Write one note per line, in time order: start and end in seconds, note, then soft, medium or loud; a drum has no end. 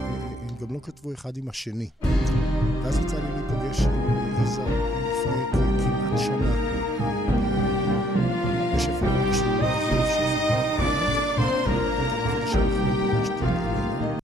0.00 0.23 C2 medium
0.00 0.23 C3 medium
0.00 0.22 G3 medium
0.00 0.27 G3 medium
0.00 0.25 C4 medium
0.00 0.27 C4 medium
0.00 0.22 D4 medium
0.00 0.27 D4 medium
0.00 0.22 G4 medium
0.00 0.27 G4 medium
0.00 0.22 C5 medium
0.00 0.27 C5 medium
0.00 0.27 C6 medium
2.02 2.15 C2 medium
2.02 2.11 C2 medium
2.02 2.87 C3 loud
2.02 2.87 D#3 medium
2.02 3.74 G3 medium
2.02 2.86 D#4 loud
2.02 2.86 D#4 medium
2.02 3.74 D#4 medium
2.02 2.30 D#4 medium
2.02 3.74 G4 medium
2.02 3.74 C5 medium
2.02 2.86 D#5 medium
2.02 concert bass drum medium
2.02 taiko loud
2.02 crash medium
2.31 2.40 C2 medium
2.31 2.44 C2 medium
2.31 2.39 C4 medium
2.31 taiko mid medium
2.61 2.69 C2 medium
2.61 2.73 C2 medium
2.61 2.69 G3 medium
2.61 2.72 G3 medium
2.61 2.71 D#4 medium
2.61 taiko mid medium
2.90 3.02 C2 medium
2.90 2.98 C2 medium
2.90 3.49 F3 medium
2.90 3.18 D#4 medium
2.90 3.51 F4 medium
2.90 3.49 F4 medium
2.90 3.49 F5 medium
2.90 taiko medium
3.19 3.27 C2 medium
3.19 3.31 C2 medium
3.19 3.28 C4 medium
3.49 3.61 C2 medium
3.49 3.57 C2 medium
3.49 3.57 G3 medium
3.49 3.59 G3 medium
3.49 3.78 G3 medium
3.49 3.59 D#4 medium
3.49 3.80 G4 medium
3.49 3.79 G4 medium
3.49 3.78 G5 medium
3.49 taiko mid medium
3.78 3.90 C2 medium
3.78 3.87 C2 medium
3.78 4.62 C3 loud
3.78 4.66 G#3 medium
3.78 9.05 A#3 medium
3.78 5.54 D4 medium
3.78 4.06 D4 medium
3.78 5.51 F4 medium
3.78 5.54 F4 medium
3.78 4.68 G#4 medium
3.78 4.65 G#4 loud
3.78 9.05 A#4 medium
3.78 4.64 G#5 loud
3.78 4.66 G#5 medium
3.78 taiko loud
4.06 4.18 C2 medium
4.06 4.15 C2 medium
4.06 4.17 A#3 medium
4.06 taiko mid medium
4.35 4.47 C2 medium
4.35 4.45 C2 medium
4.35 4.44 F3 medium
4.35 4.48 F3 medium
4.35 4.47 D4 medium
4.35 taiko mid medium
4.65 4.77 C2 medium
4.65 4.74 C2 medium
4.65 5.54 A#3 medium
4.65 4.93 D4 medium
4.65 5.54 A#4 loud
4.65 5.55 A#4 medium
4.65 5.52 A#5 loud
4.65 5.54 A#5 loud
4.65 taiko medium
4.94 5.06 C2 medium
4.94 5.03 C2 medium
4.94 5.03 A#3 medium
5.24 5.36 C2 medium
5.24 5.32 C2 medium
5.24 5.32 F3 medium
5.24 5.35 F3 medium
5.24 5.34 D4 medium
5.24 taiko mid medium
5.52 5.64 C2 medium
5.52 5.61 C2 loud
5.52 6.37 C3 loud
5.52 6.11 G3 medium
5.52 5.80 A#3 medium
5.52 7.28 D#4 medium
5.52 7.29 D#4 medium
5.52 6.10 G4 loud
5.52 6.14 G4 medium
5.52 6.10 G5 loud
5.52 6.11 G5 medium
5.52 taiko loud
5.82 5.94 C2 medium
5.82 5.91 C2 medium
5.82 5.90 G3 medium
5.82 taiko mid medium
6.10 6.23 C2 medium
6.10 6.20 C2 medium
6.10 6.19 D#3 medium
6.10 6.22 D#3 medium
6.10 6.40 G#3 medium
6.10 6.22 A#3 medium
6.10 6.40 G#4 loud
6.10 6.41 G#4 medium
6.10 6.41 G#5 medium
6.10 taiko mid medium
6.40 6.52 C2 loud
6.40 6.49 C2 medium
6.40 6.68 A#3 medium
6.40 6.99 A#3 medium
6.40 6.99 A#4 loud
6.40 7.01 A#4 loud
6.40 6.98 A#5 loud
6.40 taiko medium
6.70 6.78 C2 medium
6.70 6.81 C2 medium
6.70 6.79 G3 medium
6.97 7.06 C2 medium
6.97 7.10 C2 medium
6.97 7.08 D#3 medium
6.97 7.10 D#3 medium
6.97 7.28 G#3 medium
6.97 7.10 A#3 medium
6.97 7.29 G#4 loud
6.97 7.30 G#4 medium
6.97 7.27 G#5 medium
6.97 7.28 G#5 loud
6.97 taiko mid medium
7.28 7.36 C2 loud
7.28 7.40 C2 loud
7.28 8.12 C3 loud
7.28 8.16 G3 loud
7.28 7.56 A#3 loud
7.28 9.04 D4 medium
7.28 9.04 F4 medium
7.28 8.16 G4 loud
7.28 8.17 G4 loud
7.28 8.16 G5 loud
7.28 taiko loud
7.57 7.69 C2 medium
7.57 7.65 C2 medium
7.57 7.66 F3 medium
7.57 taiko mid medium
7.86 7.94 C2 medium
7.86 7.99 C2 medium
7.86 7.97 D3 medium
7.86 7.95 D3 medium
7.86 7.97 A#3 medium
7.86 taiko mid medium
8.15 8.24 C2 loud
8.15 8.28 C2 loud
8.15 9.04 F3 loud
8.15 8.43 A#3 medium
8.15 8.76 F4 loud
8.15 9.02 F4 loud
8.15 9.02 F5 loud
8.15 9.03 F5 loud
8.15 taiko high medium
8.45 8.53 C2 medium
8.45 8.57 C2 medium
8.45 8.53 F3 medium
8.45 taiko mid loud
8.74 8.82 C2 medium
8.74 8.86 C2 medium
8.74 8.85 D3 medium
8.74 8.82 D3 medium
8.74 8.85 A#3 loud
8.74 taiko low loud
9.03 9.11 C2 loud
9.03 9.16 C2 loud
9.03 9.87 C3 loud
9.03 9.62 G3 loud
9.03 9.31 G3 loud
9.03 10.80 G3 loud
9.03 10.79 D#4 loud
9.03 10.80 D#4 loud
9.03 9.62 G4 loud
9.03 9.63 G4 loud
9.03 10.80 G4 loud
9.03 10.79 C5 loud
9.03 9.61 G5 loud
9.03 taiko loud
9.32 9.41 C2 medium
9.32 9.45 C2 medium
9.32 9.42 D#3 medium
9.32 taiko mid medium
9.60 9.70 C2 medium
9.60 9.74 C2 medium
9.60 9.70 C3 medium
9.60 9.72 D#3 medium
9.60 9.72 C4 medium
9.60 10.77 D#4 loud
9.60 10.61 D#5 loud
9.60 10.78 D#5 loud
9.60 10.76 D#6 loud
9.60 10.77 D#6 loud
9.60 taiko mid medium
9.91 9.99 C2 loud
9.91 10.03 C2 loud
9.91 10.18 G3 loud
9.91 taiko medium
10.20 10.28 C2 medium
10.20 10.33 C2 medium
10.20 10.29 D#3 medium
10.49 10.57 C2 medium
10.49 10.62 C2 medium
10.49 10.59 C3 medium
10.49 10.60 D#3 loud
10.49 10.61 C4 medium
10.49 taiko mid medium
10.78 10.86 C2 loud
10.78 10.92 C2 loud
10.78 11.07 F3 loud
10.78 14.19 A#3 loud
10.78 11.38 D4 loud
10.78 12.52 D4 loud
10.78 12.55 D4 loud
10.78 12.55 F4 loud
10.78 14.19 A#4 loud
10.78 11.39 D5 loud
10.78 11.36 D5 loud
10.78 11.37 D6 loud
10.78 11.38 D6 loud
10.78 taiko loud
11.08 11.16 C2 medium
11.08 11.21 C2 medium
11.08 11.18 D3 medium
11.08 taiko mid medium
11.37 11.45 C2 medium
11.37 11.49 C2 medium
11.37 11.48 D3 medium
11.37 11.47 D3 medium
11.37 11.48 A#3 loud
11.37 11.67 C4 loud
11.37 11.68 C5 loud
11.37 11.66 C5 loud
11.37 11.66 C6 loud
11.37 11.67 C6 loud
11.37 taiko mid medium
11.66 11.74 C2 loud
11.66 11.78 C2 loud
11.66 11.94 F3 loud
11.66 12.53 A#3 loud
11.66 12.56 A#4 loud
11.66 12.55 A#4 loud
11.66 12.54 A#5 loud
11.66 12.53 A#5 loud
11.66 taiko loud
11.96 12.08 C2 medium
11.96 12.04 C2 medium
11.96 12.05 D3 medium
12.25 12.33 C2 medium
12.25 12.37 C2 medium
12.25 12.33 D3 medium
12.25 12.36 D3 loud
12.25 12.36 A#3 medium
12.25 taiko mid medium
12.52 12.62 C2 loud
12.52 12.66 C2 loud
12.52 13.38 C3 loud
12.52 12.81 D#3 loud
12.52 13.43 G3 loud
12.52 14.19 A#3 loud
12.52 14.19 D#4 medium
12.52 13.41 G4 loud
12.52 14.19 G4 medium
12.52 13.44 G4 loud
12.52 13.40 G5 loud
12.52 13.43 G5 loud
12.52 taiko loud
12.83 12.92 C2 medium
12.83 12.95 C2 medium
12.83 12.91 D#3 medium
12.83 taiko mid medium
13.12 13.24 C2 medium
13.12 13.21 C2 medium
13.12 13.20 D#3 medium
13.12 13.23 D#3 medium
13.12 13.23 A#3 medium
13.12 taiko mid medium
13.41 13.53 C2 medium
13.41 13.50 C2 medium
13.41 13.69 D#3 medium
13.41 14.00 F3 medium
13.41 14.00 F4 loud
13.41 14.02 F4 medium
13.41 14.00 F5 medium
13.41 14.01 F5 loud
13.41 taiko medium
13.70 13.83 C2 medium
13.70 13.79 C2 medium
13.70 13.78 D#3 medium
14.00 14.12 C2 medium
14.00 14.08 C2 medium
14.00 14.08 D#3 medium
14.00 14.11 D#3 medium
14.00 14.19 D#3 medium
14.00 14.11 A#3 medium
14.00 14.19 D#4 medium
14.00 14.19 D#5 medium
14.00 taiko mid medium